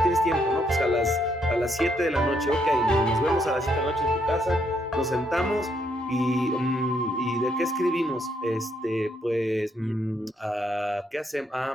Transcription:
0.00 0.31 E4 medium
0.00 0.31 A4 medium
0.00 0.35 A4 medium
0.00 0.31 C5 medium
0.00 0.31 E5 medium
0.00 0.32 A5 medium
0.00 0.35 A5 loud
0.32 0.50 E4 medium
0.32 0.69 G4 medium
0.32 0.49 A4 medium
0.32 0.50 E5 medium
0.32 0.69 G5 medium
0.32 0.49 A5 medium
0.32 bombo rim soft
0.32 bombo low soft
0.50 0.69 E4 soft
0.50 0.67 A4 soft
0.50 0.68 A5 medium
0.68 1.05 A4 medium
0.68 1.76 A4 medium
0.68 1.05 C5 medium
0.68 1.06 F5 medium
0.68 0.76 G5 medium
0.68 bombo low medium
0.75 1.76 F5 medium
1.06 1.24 A4 medium
1.06 1.24 C5 medium
1.06 1.23 F5 medium
1.06 bombo low medium
1.25 1.41 C5 soft
1.25 1.42 F5 soft
1.42 1.77 A4 medium
1.42 1.78 C5 medium
1.42 1.78 F5 medium
1.42 bombo low medium
1.78 1.97 A4 medium
1.78 1.96 C5 medium
1.78 1.96 F5 medium
1.78 bombo rim soft
1.78 bombo low soft
1.97 2.14 C5 soft
1.97 2.15 F5 medium
2.15 2.52 D4 medium
2.15 2.52 G4 medium
2.15 2.52 B4 medium
2.15 2.51 D5 medium
2.15 2.53 D5 medium
2.15 2.52 G5 medium
2.15 2.53 B5 medium
2.15 bombo low medium
2.50 2.89 A4 medium
2.50 2.72 G5 medium
2.50 2.90 A5 loud
2.50 bombo low medium
2.54 2.72 B4 medium
2.54 2.72 D5 medium
2.54 2.72 B5 medium
2.73 2.90 B4 soft
2.73 2.90 D5 soft
2.73 2.90 B5 medium
2.87 3.07 G4 medium
2.87 3.29 G4 medium
2.87 3.08 G5 medium
2.87 3.27 G5 medium
2.87 3.28 B5 medium
2.87 bombo low medium
2.91 3.28 B4 medium
2.91 3.28 D5 medium
3.05 3.23 A4 medium
3.05 3.26 A5 medium
3.23 3.43 G4 medium
3.23 3.45 G5 medium
3.28 3.47 B4 medium
3.28 3.47 D5 medium
3.28 3.48 G5 medium
3.28 3.47 B5 medium
3.28 bombo rim soft
3.28 bombo low soft
3.43 3.49 G4 medium
3.43 3.52 G5 medium
3.48 3.67 B4 soft
3.48 3.67 D5 soft
3.48 3.67 B5 medium
3.62 4.85 A4 medium
3.62 4.87 A5 medium
3.67 4.06 E4 medium
3.67 4.06 A4 medium
3.67 4.07 C5 medium
3.67 4.05 E5 medium
3.67 4.07 A5 medium
3.67 bombo low medium
4.06 4.27 E4 medium
4.06 4.27 A4 medium
4.06 4.27 E5 medium
4.06 4.26 A5 medium
4.06 bombo low medium
4.27 4.49 E4 soft
4.27 4.49 A4 soft
4.27 4.48 A5 soft
4.27 bombo low soft
4.49 4.92 E4 medium
4.49 4.92 A4 medium
4.49 4.92 C5 medium
4.49 4.91 E5 medium
4.49 4.92 A5 medium
4.49 bombo low medium
4.93 5.15 E4 medium
4.93 5.14 A4 medium
4.93 5.14 E5 medium
4.93 5.13 A5 medium
4.93 bombo rim soft
4.93 bombo low soft
5.14 5.38 E4 medium
5.14 5.37 A4 medium
5.14 5.37 A5 medium
5.35 9.14 C4 medium
5.35 9.16 C5 medium
5.35 5.44 E5 medium
5.35 5.44 D6 medium
5.35 bombo low medium
5.40 9.21 E4 medium
5.40 9.24 A4 medium
5.40 9.15 C6 medium
5.45 9.26 A5 medium

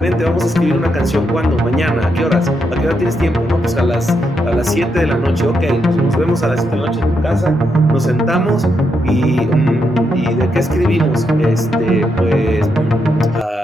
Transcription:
0.12 0.22 A#2 loud
0.26 0.33 F2 loud
0.41 0.48 A#2 loud
0.56 0.60 F3 loud
0.70 0.77 C#3 medium
0.85 0.89 F2 loud
0.99 1.06 C#2 loud
1.14 1.18 G#2 loud
1.29 1.36 A#2 medium
1.44 1.51 D#2 loud
1.58 1.65 A#2 loud
1.73 1.80 F2 medium
1.88 1.98 A#2 loud
2.02 2.09 F2 loud
2.17 2.24 A#2 loud
2.32 2.36 F3 loud
2.47 2.54 C#3 medium
2.61 2.65 F2 loud
2.76 2.83 C#2 loud
2.91 2.95 G#2 loud
3.05 3.12 A#2 medium
3.20 3.27 D#2 loud
3.35 3.42 A#2 loud
3.50 3.56 F2 loud
3.64 3.75 A#2 loud
3.79 3.86 F2 loud
3.94 4.01 A#2 loud
4.08 4.12 F3 loud
4.23 4.30 C#3 medium
4.37 4.42 F2 loud
4.52 4.59 C#2 loud
4.67 4.71 G#2 loud
4.82 4.89 A#2 medium
4.96 5.03 D#2 loud
5.11 5.18 A#2 loud
5.25 5.33 F2 loud
5.40 5.51 A#2 medium
5.55 5.62 F2 loud
5.69 5.77 A#2 loud
5.84 5.88 F3 loud
5.98 6.06 C#3 medium
6.13 6.18 F2 loud
6.28 6.36 A#2 medium
6.43 6.54 A#2 loud
6.58 6.65 A#2 loud
6.72 6.80 G#2 medium
6.87 6.94 A#2 medium
7.02 7.13 D#2 loud
7.17 7.24 D#2 medium
7.31 7.38 G#2 loud
7.46 7.53 D#3 loud
7.60 7.68 A#2 loud
7.75 7.86 D#3 loud
7.90 7.97 A#2 loud
8.04 8.15 A#2 medium
8.19 8.24 A#3 loud
8.34 8.41 F#3 medium
8.49 8.53 A#2 loud
8.64 8.71 F#2 loud
8.79 8.83 C#3 medium
8.93 9.00 D#2 medium
9.08 9.15 G#2 loud
9.23 9.30 D#3 loud
9.38 9.45 A#2 loud
9.52 9.63 D#3 loud
9.67 9.74 A#2 loud
9.82 9.92 A#2 medium
9.96 10.01 A#3 loud
10.11 10.18 F#3 medium
10.26 10.30 A#2 loud
10.40 10.48 F#2 loud
10.56 10.60 C#3 loud
10.70 10.77 D#2 medium
10.85 10.92 G#2 loud
11.00 11.07 D#3 loud
11.14 11.21 A#2 loud
11.29 11.39 D#3 loud
11.44 11.51 A#2 loud
11.58 11.69 A#2 medium
11.73 11.77 A#3 loud
11.88 11.95 F#3 medium
12.02 12.07 A#2 loud
12.17 12.24 F#2 loud
12.32 12.36 C#3 loud
12.47 12.54 D#2 medium
12.61 12.68 G#2 loud
12.76 12.83 D#3 loud
12.91 12.98 A#2 loud
13.06 13.16 D#3 loud
13.20 13.27 A#2 loud
13.35 13.41 A#2 medium

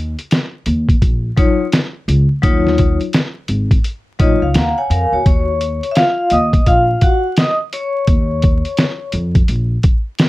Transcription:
0.00 0.14 D#2 loud
0.19 closed hi-hat soft
0.31 snare loud
0.31 closed hi-hat medium
0.66 0.93 D#2 medium
0.66 closed hi-hat medium
0.89 kick medium
0.89 closed hi-hat soft
1.02 1.29 A#1 medium
1.02 kick medium
1.02 closed hi-hat medium
1.36 1.65 F#3 medium
1.36 1.65 D#4 medium
1.36 1.65 F4 medium
1.36 1.65 C#5 medium
1.36 kick medium
1.36 closed hi-hat medium
1.72 snare loud
1.72 closed hi-hat medium
2.08 2.25 C#2 medium
2.08 closed hi-hat medium
2.42 2.97 D#2 loud
2.42 2.96 F#3 medium
2.42 2.96 D#4 medium
2.42 2.97 F4 medium
2.42 2.97 C#5 medium
2.42 kick loud
2.42 closed hi-hat medium
2.67 snare soft
2.78 kick medium
2.78 closed hi-hat medium
3.01 closed hi-hat soft
3.13 snare loud
3.13 closed hi-hat medium
3.48 3.76 G#1 medium
3.48 closed hi-hat medium
3.71 kick medium
3.71 closed hi-hat medium
3.84 closed hi-hat medium
4.19 4.37 A#1 medium
4.19 4.47 F#3 medium
4.19 4.47 D#4 medium
4.19 4.48 F4 medium
4.19 4.48 C#5 medium
4.19 4.41 D#5 medium
4.19 kick medium
4.19 closed hi-hat medium
4.42 4.52 C#2 medium
4.42 4.54 F5 medium
4.54 4.72 D#2 medium
4.54 4.77 F5 medium
4.54 4.76 F#5 medium
4.54 4.77 A#5 medium
4.54 snare loud
4.54 closed hi-hat medium
4.78 4.90 C#5 medium
4.78 4.90 F#5 medium
4.78 5.22 G#5 medium
4.90 5.07 F2 medium
4.90 5.12 A#4 medium
4.90 5.12 F5 medium
4.90 closed hi-hat medium
5.12 5.22 E2 medium
5.12 5.47 F#4 medium
5.12 5.25 C#5 medium
5.26 5.79 D#2 loud
5.26 5.93 C#5 medium
5.26 5.88 C#6 medium
5.26 kick loud
5.26 closed hi-hat medium
5.61 closed hi-hat medium
5.83 closed hi-hat soft
5.91 5.96 E5 medium
5.95 6.29 F4 medium
5.95 6.32 F5 loud
5.95 snare loud
5.95 closed hi-hat medium
6.30 6.58 D#2 medium
6.30 6.68 D#5 medium
6.30 6.65 D#6 medium
6.30 closed hi-hat medium
6.53 kick medium
6.53 closed hi-hat medium
6.66 6.93 A#1 medium
6.66 7.00 F4 medium
6.66 7.03 F5 loud
6.66 kick medium
6.66 closed hi-hat medium
7.01 7.35 F#4 medium
7.01 7.39 F#5 medium
7.01 kick medium
7.01 closed hi-hat medium
7.37 7.53 D#5 medium
7.37 7.54 D#6 medium
7.37 snare loud
7.37 closed hi-hat loud
7.73 9.10 C#5 medium
7.73 9.10 C#6 medium
7.73 closed hi-hat medium
8.07 8.61 D#2 loud
8.07 kick loud
8.07 closed hi-hat medium
8.42 kick medium
8.42 closed hi-hat medium
8.65 closed hi-hat soft
8.77 snare loud
8.77 closed hi-hat medium
9.12 9.40 F2 loud
9.12 closed hi-hat medium
9.35 kick medium
9.35 closed hi-hat medium
9.48 9.76 A#1 medium
9.48 closed hi-hat medium
9.83 kick medium
9.83 closed hi-hat medium
10.19 snare loud
10.19 closed hi-hat loud

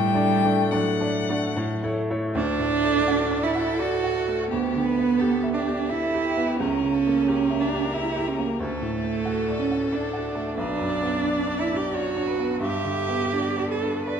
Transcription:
0.00 0.13 A2 medium
0.00 0.71 G3 loud
0.00 0.73 G5 loud
0.14 0.41 A3 medium
0.14 0.41 D4 medium
0.14 0.41 D5 medium
0.44 0.70 A3 medium
0.44 0.70 D4 medium
0.44 0.71 D5 medium
0.72 1.94 F#3 medium
0.72 0.98 A3 medium
0.72 0.98 D4 medium
0.72 0.98 D5 medium
0.72 1.96 F#5 medium
1.01 1.26 A3 medium
1.01 1.26 D4 soft
1.01 1.26 D5 medium
1.29 1.54 A3 medium
1.29 1.54 D4 medium
1.29 1.54 D5 medium
1.57 1.83 A2 medium
1.83 2.07 A3 medium
1.83 2.08 E4 medium
1.83 2.08 C#5 medium
2.10 2.33 A3 medium
2.10 2.33 E4 medium
2.10 2.33 C#5 medium
2.34 4.47 D2 medium
2.34 3.44 D4 loud
2.59 2.97 A2 medium
2.84 3.22 A3 soft
3.06 3.46 F#4 medium
3.06 4.47 A4 medium
3.31 3.70 D5 medium
3.43 3.81 E4 medium
3.55 3.94 F#4 medium
3.79 4.50 F#4 loud
3.79 4.18 D5 medium
4.04 4.42 F#4 medium
4.28 4.51 A3 medium
4.50 6.55 D2 medium
4.50 5.56 B3 loud
4.50 4.87 G4 medium
4.75 5.12 D3 soft
4.85 5.20 B4 medium
4.99 5.35 B3 soft
5.19 5.57 G4 medium
5.19 5.53 A4 medium
5.43 5.80 E5 soft
5.53 5.90 D4 medium
5.53 5.91 G4 medium
5.67 6.03 G4 soft
5.89 6.59 E4 medium
5.89 6.25 A4 medium
5.89 6.27 E5 medium
6.14 6.50 G4 soft
6.24 6.61 G4 medium
6.37 6.59 B3 medium
6.59 8.56 C#2 medium
6.59 7.63 C#4 loud
6.59 6.95 A#4 medium
6.83 7.18 C#3 soft
6.94 7.28 A4 medium
7.07 7.41 A#3 soft
7.27 7.62 G4 medium
7.27 8.60 A#4 medium
7.50 7.85 E5 soft
7.61 7.95 D4 medium
7.73 8.07 G4 soft
7.94 8.29 E4 medium
7.94 8.29 E5 medium
8.17 8.51 G4 soft
8.28 8.47 C#4 medium
8.38 8.60 A#3 medium
8.46 8.61 A#3 medium
8.59 10.53 D2 medium
8.59 9.61 A3 loud
8.59 10.56 A4 medium
8.82 9.16 A2 soft
9.04 9.39 A3 soft
9.25 9.60 F#4 medium
9.48 9.83 D5 soft
9.60 9.95 C#4 medium
9.71 10.05 F#4 soft
9.93 10.57 D4 medium
9.93 10.26 D5 medium
10.13 10.48 F#4 soft
10.35 10.57 A3 medium
10.56 12.58 B1 medium
10.56 11.62 D4 loud
10.56 10.91 B4 medium
10.79 11.16 F#2 soft
10.90 11.95 D5 medium
11.03 11.39 B3 soft
11.24 11.61 D4 medium
11.48 11.85 D5 soft
11.60 11.79 E4 medium
11.72 12.08 D4 soft
11.77 11.96 G4 medium
11.93 12.61 F#4 medium
11.93 12.28 C#5 medium
11.93 12.30 D5 medium
12.16 12.52 D4 medium
12.27 12.60 B4 medium
12.38 12.61 B3 soft
12.60 14.19 G2 medium
12.60 13.68 G4 loud
12.60 13.34 E5 medium
12.84 13.23 D3 soft
13.09 13.48 B3 soft
13.33 13.73 D4 soft
13.33 13.71 D5 medium
13.58 13.97 D5 soft
13.69 14.05 A4 medium
13.69 14.06 B4 medium
13.83 14.19 D4 soft
14.05 14.19 A4 medium
14.05 14.19 B4 medium
14.05 14.19 D5 soft

